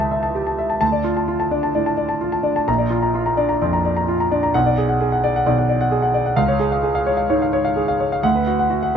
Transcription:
0.00 0.83 C#2 medium
0.00 0.35 G4 medium
0.00 0.11 E5 soft
0.00 0.23 A5 medium
0.11 0.30 E5 soft
0.23 0.42 A5 soft
0.35 0.54 G4 soft
0.47 0.65 A5 soft
0.58 0.77 E5 soft
0.70 0.79 A5 soft
0.81 1.71 D2 medium
0.81 0.99 A5 medium
0.92 1.11 D5 soft
1.04 1.23 F4 soft
1.17 1.35 A5 soft
1.28 1.47 F4 soft
1.40 1.58 A5 soft
1.51 1.70 D4 soft
1.51 1.70 D5 soft
1.63 1.81 A5 soft
1.75 1.93 A2 soft
1.75 1.93 D5 soft
1.86 2.05 A5 soft
1.97 2.16 D5 soft
2.09 2.28 A5 soft
2.21 2.40 F4 soft
2.32 2.51 A5 medium
2.43 2.63 D4 soft
2.43 2.63 D5 soft
2.56 2.68 A5 soft
2.68 3.58 A#1 medium
2.68 2.87 A#5 medium
2.78 2.98 D5 soft
2.90 3.09 F4 soft
3.02 3.21 A#5 soft
3.15 3.33 F4 medium
3.26 3.45 A#5 soft
3.37 3.56 D4 medium
3.37 3.56 D5 medium
3.49 3.68 A#5 soft
3.62 3.80 F2 soft
3.62 3.80 D5 soft
3.73 3.91 A#5 medium
3.85 4.03 D5 soft
3.97 4.15 A#5 medium
4.08 4.27 F4 medium
4.20 4.38 A#5 soft
4.31 4.50 D4 soft
4.31 4.50 D5 medium
4.43 4.54 A#5 medium
4.54 5.43 B1 medium
4.54 4.72 F#5 medium
4.66 4.84 D5 medium
4.78 4.96 G#4 medium
4.89 5.07 F#5 medium
5.01 5.19 G#4 medium
5.12 5.30 F#5 medium
5.24 5.42 D5 medium
5.36 5.53 F#5 medium
5.46 6.35 B1 medium
5.46 5.64 D5 medium
5.58 5.76 F#5 medium
5.69 5.87 D5 soft
5.81 5.99 F#5 medium
5.91 6.10 G#4 medium
6.02 6.21 F#5 medium
6.14 6.33 D5 medium
6.26 6.37 F#5 soft
6.36 7.27 C#2 medium
6.36 6.55 F5 medium
6.48 6.67 C#5 medium
6.60 6.78 G#4 medium
6.72 6.90 F5 medium
6.83 7.02 G#4 medium
6.95 7.14 F5 medium
7.06 7.25 C#5 medium
7.17 7.36 F5 medium
7.30 7.49 G#2 medium
7.30 7.49 C#5 medium
7.42 7.61 F5 medium
7.53 7.72 C#5 medium
7.65 7.84 F5 medium
7.76 7.95 G#4 medium
7.88 8.07 F5 medium
8.00 8.19 C#5 medium
8.12 8.24 F5 medium
8.23 8.96 D2 medium
8.23 8.42 F#5 medium
8.35 8.54 B4 medium
8.47 8.66 F#4 medium
8.59 8.78 F#5 medium
8.70 8.89 F#4 medium
8.83 8.96 F#5 medium

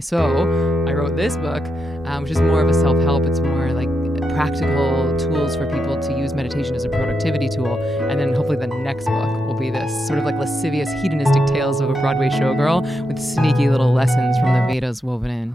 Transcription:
0.18 2.34 E2 medium
1.29 2.37 B3 soft
1.29 3.43 E4 soft
2.35 4.61 E2 medium
3.44 4.67 C#4 soft
3.44 5.71 E4 medium
4.22 4.88 F#5 medium
4.62 6.95 E2 medium
4.62 6.91 E5 medium
5.35 6.00 D#5 medium
5.72 7.98 B3 soft
5.72 7.99 E4 soft
5.72 7.07 C#5 medium
6.50 7.99 B4 medium
6.92 9.09 G#2 medium
6.92 10.83 E5 medium
7.65 8.25 C#5 medium
7.99 9.09 B3 soft
7.99 10.09 E4 soft
7.99 9.09 B4 soft
8.71 9.09 B5 medium
9.06 11.28 A2 medium
9.06 11.24 A5 medium
9.74 10.36 G#5 medium
10.09 13.40 C#4 soft
10.09 12.31 E4 soft
10.09 11.40 F#5 medium
10.86 12.31 E5 medium
11.25 13.40 C#3 medium
11.25 13.40 A5 medium
11.95 12.56 F#5 medium
12.32 13.40 A3 soft
12.32 13.40 E4 soft
12.32 13.40 E5 medium
13.37 14.73 B2 medium
13.37 14.58 G#5 medium
14.08 14.73 F#5 medium
14.42 14.73 F#3 soft
14.42 14.73 F#4 medium
14.46 14.73 E5 medium

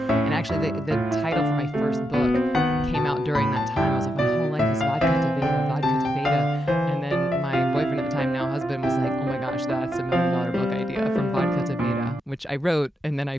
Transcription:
0.09 0.35 A2 medium
0.09 0.35 C#4 medium
0.09 1.29 E5 medium
0.49 0.75 G2 medium
0.49 0.75 E4 medium
0.90 1.16 A2 medium
0.90 1.11 F4 medium
1.11 1.31 E4 medium
1.32 1.58 D3 medium
1.32 1.58 D4 medium
1.32 2.52 F5 medium
1.74 2.00 C3 medium
1.74 1.99 A3 medium
2.14 2.39 B2 medium
2.14 2.34 B3 medium
2.34 2.55 C4 medium
2.55 2.80 D#3 medium
2.55 3.74 B3 medium
2.55 2.80 F#5 medium
2.94 3.20 B2 medium
2.94 3.20 A5 medium
3.35 3.61 A2 medium
3.35 3.56 B5 medium
3.56 3.77 A5 medium
3.76 4.02 G2 medium
3.76 4.97 E4 medium
3.76 4.02 G5 medium
4.18 4.44 B2 medium
4.18 4.44 D5 medium
4.59 4.85 A2 medium
4.59 4.80 E5 medium
4.81 5.01 F5 medium
5.01 5.27 E3 medium
5.01 7.50 C4 medium
5.01 5.27 E5 medium
5.42 5.68 D3 medium
5.42 5.68 G5 medium
5.83 6.10 C3 medium
5.83 6.04 A5 medium
6.05 6.26 G5 medium
6.25 6.52 D3 medium
6.25 6.52 F5 medium
6.67 6.95 E3 medium
6.67 6.94 C5 medium
7.11 7.38 F3 medium
7.11 7.32 D5 medium
7.32 7.53 E5 medium
7.53 8.79 C3 medium
7.53 7.75 F4 medium
7.53 8.79 F5 medium
7.76 7.97 E4 medium
7.98 8.18 D4 medium
8.18 8.40 C4 medium
8.40 8.61 E4 medium
8.61 8.82 F4 medium
8.83 10.08 C3 medium
8.83 9.04 E4 medium
8.83 10.08 G5 medium
9.04 9.25 D4 medium
9.27 9.47 C4 medium
9.47 9.68 D4 medium
9.69 9.90 E4 medium
9.92 10.12 F4 medium
10.12 10.38 F3 medium
10.12 11.34 C4 medium
10.12 12.20 F5 medium
10.54 10.80 G3 medium
10.96 11.16 A3 medium
11.16 11.36 G3 medium
11.37 11.63 F3 medium
11.37 12.20 D4 medium
11.79 12.04 A#2 medium

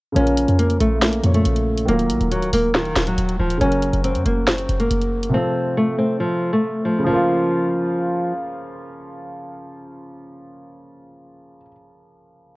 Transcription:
0.12 0.47 A#1 loud
0.12 1.20 C#3 medium
0.12 1.21 F3 medium
0.12 1.22 A#3 medium
0.12 0.56 C#4 loud
0.12 closed hi-hat medium
0.18 1.23 F4 medium
0.18 1.23 A#4 medium
0.27 closed hi-hat medium
0.37 closed hi-hat medium
0.48 0.79 F2 loud
0.48 closed hi-hat medium
0.59 0.77 A#3 medium
0.59 closed hi-hat medium
0.70 closed hi-hat medium
0.80 1.22 A#1 loud
0.80 0.98 A3 medium
0.80 closed hi-hat medium
1.02 1.33 A#3 medium
1.02 snare loud
1.02 closed hi-hat medium
1.13 closed hi-hat medium
1.22 1.44 F2 loud
1.22 1.89 A#2 medium
1.22 1.88 C#3 medium
1.22 1.88 F3 soft
1.22 1.89 F4 soft
1.22 1.90 C#5 medium
1.22 closed hi-hat medium
1.34 1.85 A3 medium
1.34 closed hi-hat medium
1.45 1.87 A#1 loud
1.45 closed hi-hat medium
1.56 closed hi-hat medium
1.78 closed hi-hat medium
1.85 2.12 D#1 loud
1.85 3.56 D#3 medium
1.85 3.57 F#3 medium
1.85 2.29 A#3 loud
1.85 3.58 A#3 medium
1.85 closed hi-hat medium
1.91 3.59 F4 medium
1.91 3.60 A#4 medium
1.99 closed hi-hat medium
2.10 2.20 A#1 loud
2.10 closed hi-hat medium
2.21 2.44 D#1 loud
2.21 closed hi-hat medium
2.32 2.49 F#3 medium
2.32 closed hi-hat medium
2.42 2.53 C#1 medium
2.42 closed hi-hat medium
2.53 2.95 D#1 loud
2.53 2.71 A#3 medium
2.53 open hi-hat medium
2.75 3.05 D#3 medium
2.75 snare loud
2.75 closed hi-hat medium
2.85 closed hi-hat medium
2.96 3.17 D#1 loud
2.96 snare loud
2.96 closed hi-hat medium
3.07 3.38 F#3 medium
3.07 closed hi-hat medium
3.18 3.39 D#1 loud
3.18 closed hi-hat medium
3.29 closed hi-hat medium
3.39 3.60 D#1 loud
3.39 3.57 F3 medium
3.50 closed hi-hat medium
3.58 3.92 F#1 loud
3.58 5.29 C#3 medium
3.58 5.30 F#3 medium
3.58 5.31 A#3 medium
3.58 4.02 C#4 loud
3.58 closed hi-hat medium
3.64 5.32 F#4 medium
3.64 5.33 A#4 medium
3.72 closed hi-hat medium
3.82 closed hi-hat medium
3.93 4.17 F#1 loud
3.93 closed hi-hat medium
4.04 4.22 C4 medium
4.04 closed hi-hat medium
4.15 4.25 F#2 loud
4.15 closed hi-hat medium
4.26 4.67 F#1 loud
4.26 4.44 A#3 medium
4.26 closed hi-hat medium
4.47 4.78 C4 medium
4.47 snare loud
4.47 closed hi-hat medium
4.58 closed hi-hat medium
4.69 4.90 F#1 loud
4.69 closed hi-hat medium
4.80 5.30 A#3 medium
4.80 closed hi-hat medium
4.91 5.32 F#1 loud
4.91 closed hi-hat medium
5.01 closed hi-hat medium
5.23 closed hi-hat medium
5.29 7.01 C3 medium
5.29 7.02 F3 medium
5.29 7.03 A3 medium
5.34 5.74 C4 loud
5.34 7.04 F4 medium
5.34 7.05 A4 medium
5.77 5.95 A3 medium
5.98 6.16 C4 medium
6.20 6.50 F3 medium
6.53 6.83 A3 medium
6.85 7.03 F3 medium
6.99 11.56 C#3 medium
7.04 11.61 F3 medium
7.04 8.32 F3 medium
7.09 11.66 A#3 medium
7.14 11.72 F4 medium

